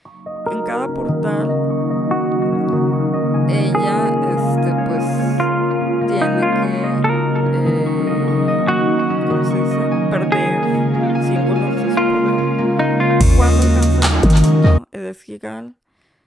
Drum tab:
CC |------------------------|------------------------|------------------------|------------------------|
HH |------------------------|------------------------|------------------------|------------------------|
CP |------------------------|------------------------|------------------------|------------------------|
BD |------------------------|------------------------|------------------------|------------------------|

CC |------------------------|------------------------|------------------------|------------------------|
HH |------------------------|------------------------|------------------------|------------------------|
CP |------------------------|------------------------|------------------------|------------------------|
BD |------------------------|------------------------|------------------------|------------------------|

CC |x-----------------------|
HH |x-----x--x--x--xxxx-----|
CP |------------x-----------|
BD |o--------------o--------|